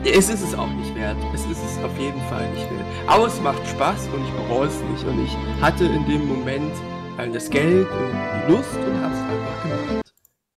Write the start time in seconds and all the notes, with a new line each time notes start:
Already playing: C2
0.00 C4 D#4 G4
0.19 C4 D#4 G4
0.38 C#2 A3 E4 A4
0.57 A3 E4 A4
0.77 A3 E4 A4
0.96 C#2 A3 E4 A4
1.16 A3 E4 A4
1.36 A3 E4 A4
1.56 F1 F2 A3 F4 C5
1.76 A3 F4 C5
1.95 A3 F4 C5
2.14 F1 F2 A3 F4 C5
2.34 A3 F4 C5
2.53 A3 F4 C5
2.72 F1 F2 A3 F4 C5
3.90 C2 G3 D#4
5.06 C#2 A3 E4 A4
6.28 F1 F2 F4 C5
7.30 D#4 D#5
7.50 G1 G2 D3 B3 D4 B4 D5
7.71 G1 G2 G3
7.90 G1 G2 D3 G4 G5
8.11 G1 G2 B3 E4 E5
8.30 G1 G2 G3
8.50 G1 G2 D3 D4 D5
8.69 A1 A2 E3 A3 C4 A4 C5 E5
8.89 A1 A2 E3
9.09 A1 A2 C3
9.28 A1 A2 A3
9.49 A1 A2 E3
9.68 A1 A2 C3 D4 D5
9.88 C2 C3 E3 A3 C4 C5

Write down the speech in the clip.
Es ist es auch nicht wert. Es ist es auf jeden Fall nicht wert. Aber es macht Spaß und ich bereue es nicht. Und ich hatte in dem Moment äh, das Geld und die Lust und hab's einfach gemacht.